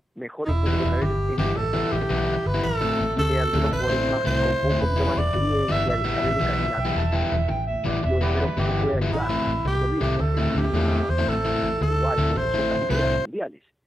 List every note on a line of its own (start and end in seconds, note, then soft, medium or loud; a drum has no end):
0.45 0.74 E1 medium
0.45 0.50 D#4 medium
0.45 1.03 E4 medium
0.66 0.87 E3 medium
0.66 0.87 G3 medium
0.66 0.87 B3 medium
0.66 0.87 E4 medium
0.84 0.97 E1 medium
1.02 1.28 G1 medium
1.02 1.38 G4 medium
1.02 muted overdriven electric guitar stroke soft
1.38 1.51 G1 medium
1.38 1.50 E3 medium
1.38 1.50 G3 medium
1.38 1.50 B3 medium
1.38 1.50 E4 medium
1.38 1.58 G4 medium
1.55 1.82 A1 medium
1.55 1.94 A4 medium
1.55 muted overdriven electric guitar stroke soft
1.73 1.95 E3 medium
1.73 1.95 G3 medium
1.73 1.95 B3 medium
1.73 1.94 E4 medium
1.92 2.05 A1 medium
1.92 2.48 G4 medium
2.01 muted overdriven electric guitar stroke soft
2.09 2.36 B1 medium
2.09 2.33 E3 medium
2.09 2.33 G3 medium
2.09 2.33 B3 medium
2.09 2.34 E4 medium
2.46 2.59 G1 medium
2.46 2.63 B4 medium
2.54 2.64 E3 medium
2.54 2.64 G3 medium
2.54 2.64 B3 medium
2.54 2.64 E4 medium
2.64 2.91 A1 medium
2.64 3.14 A4 medium
2.81 3.03 A2 medium
2.81 3.03 A3 medium
2.81 3.03 C4 medium
2.81 3.02 E4 medium
3.00 3.13 A1 medium
3.17 3.44 D2 medium
3.17 3.68 A4 medium
3.17 muted overdriven electric guitar stroke soft
3.53 3.67 D2 medium
3.53 3.65 A2 medium
3.53 3.65 A3 medium
3.53 3.66 C4 medium
3.53 3.66 E4 loud
3.71 4.11 A1 medium
3.71 4.22 C5 medium
3.71 muted overdriven electric guitar stroke soft
3.89 4.11 A2 medium
3.89 4.11 A3 medium
3.89 4.11 C4 medium
3.89 4.10 E4 medium
4.17 muted overdriven electric guitar stroke soft
4.24 4.52 C2 medium
4.24 4.48 A2 medium
4.24 4.49 A3 medium
4.24 4.49 C4 medium
4.24 4.49 E4 medium
4.24 4.82 C5 medium
4.63 4.75 D2 medium
4.70 4.80 A2 medium
4.70 4.80 A3 medium
4.70 4.80 C4 medium
4.70 4.79 E4 medium
4.81 5.07 E1 medium
4.81 5.19 B4 medium
4.96 5.18 E3 medium
4.96 5.18 G3 medium
4.96 5.18 B3 medium
4.96 5.18 E4 medium
5.17 5.29 E1 medium
5.17 5.74 D5 medium
5.33 5.61 G1 medium
5.33 muted overdriven electric guitar stroke soft
5.69 5.83 G1 medium
5.69 5.81 E3 medium
5.69 5.81 G3 medium
5.69 5.81 B3 medium
5.69 5.81 E4 loud
5.69 5.89 E5 loud
5.87 6.14 A1 medium
5.87 7.47 E5 medium
5.87 muted overdriven electric guitar stroke soft
6.04 6.26 E3 medium
6.04 6.26 G3 medium
6.04 6.26 B3 medium
6.04 6.26 E4 medium
6.23 6.37 A1 medium
6.31 muted overdriven electric guitar stroke soft
6.40 6.68 B1 medium
6.40 6.64 E3 medium
6.40 6.64 G3 medium
6.40 6.64 B3 medium
6.40 6.65 E4 medium
6.77 6.90 B1 medium
6.77 6.96 G5 medium
6.85 7.01 E3 medium
6.85 7.01 G3 medium
6.85 7.00 B3 medium
6.85 7.00 E4 medium
6.95 7.22 E1 medium
6.95 7.06 E5 medium
6.95 7.18 A5 medium
7.13 7.35 E3 medium
7.13 7.34 G3 medium
7.13 7.34 B3 medium
7.13 7.34 E4 medium
7.13 7.33 G5 medium
7.32 7.45 E1 medium
7.32 7.49 E5 medium
7.49 7.76 A1 medium
7.49 7.66 G5 medium
7.49 muted overdriven electric guitar stroke soft
7.67 7.89 E5 medium
7.84 7.99 A1 medium
7.84 7.97 E3 medium
7.84 7.97 G3 medium
7.84 7.97 B3 medium
7.84 7.97 E4 medium
7.84 8.04 D5 medium
8.03 8.43 E1 medium
8.03 8.22 E5 medium
8.03 muted overdriven electric guitar stroke soft
8.21 8.43 E3 medium
8.21 8.42 G3 medium
8.21 8.42 B3 medium
8.21 8.42 E4 medium
8.21 8.30 G4 medium
8.21 8.29 B4 medium
8.21 8.41 D5 medium
8.40 8.57 B4 medium
8.48 muted overdriven electric guitar stroke soft
8.57 8.83 G1 medium
8.57 8.81 E3 medium
8.57 8.81 G3 medium
8.57 8.81 B3 medium
8.57 8.81 E4 medium
8.57 8.93 G4 medium
8.93 9.06 G1 medium
9.02 9.12 E3 medium
9.02 9.11 G3 medium
9.02 9.11 B3 medium
9.02 9.11 E4 medium
9.11 9.37 A1 medium
9.11 9.62 E4 medium
9.29 9.51 A2 medium
9.29 9.50 A3 medium
9.29 9.50 C4 medium
9.29 9.50 E4 medium
9.47 9.60 A1 medium
9.65 9.91 C2 medium
9.65 10.00 G4 medium
9.65 muted overdriven electric guitar stroke soft
10.01 10.14 C2 medium
10.01 10.13 A2 medium
10.01 10.13 A3 medium
10.01 10.13 C4 medium
10.01 10.13 E4 medium
10.01 10.22 G4 medium
10.19 10.46 D2 medium
10.19 10.59 A4 medium
10.19 muted overdriven electric guitar stroke soft
10.37 10.59 A2 medium
10.37 10.59 A3 medium
10.37 10.58 C4 medium
10.37 10.58 E4 medium
10.55 10.68 D2 medium
10.55 11.11 G4 medium
10.64 muted overdriven electric guitar stroke soft
10.73 10.99 E2 medium
10.73 10.97 A2 medium
10.73 10.97 A3 medium
10.73 10.98 C4 medium
10.73 10.98 E4 medium
11.09 11.22 E2 medium
11.09 11.31 C5 medium
11.18 11.33 A2 medium
11.18 11.33 A3 medium
11.18 11.33 C4 medium
11.18 11.33 E4 medium
11.27 11.54 A1 medium
11.27 11.82 A4 medium
11.45 11.67 A2 medium
11.45 11.66 A3 medium
11.45 11.66 C4 medium
11.45 11.66 E4 medium
11.62 11.76 A1 medium
11.81 12.07 D2 medium
11.81 12.39 A4 medium
11.81 muted overdriven electric guitar stroke soft
12.17 12.31 D2 medium
12.17 12.29 A2 medium
12.17 12.29 A3 medium
12.17 12.30 C4 medium
12.17 12.30 E4 medium
12.35 12.75 A1 medium
12.35 12.90 C5 medium
12.35 muted overdriven electric guitar stroke soft
12.54 12.75 A2 medium
12.54 12.75 A3 medium
12.54 12.75 C4 medium
12.54 12.75 E4 medium
12.81 muted overdriven electric guitar stroke soft
12.89 13.16 C2 medium
12.89 13.13 A2 medium
12.89 13.13 A3 medium
12.89 13.13 C4 medium
12.89 13.14 E4 medium
12.89 13.25 C5 medium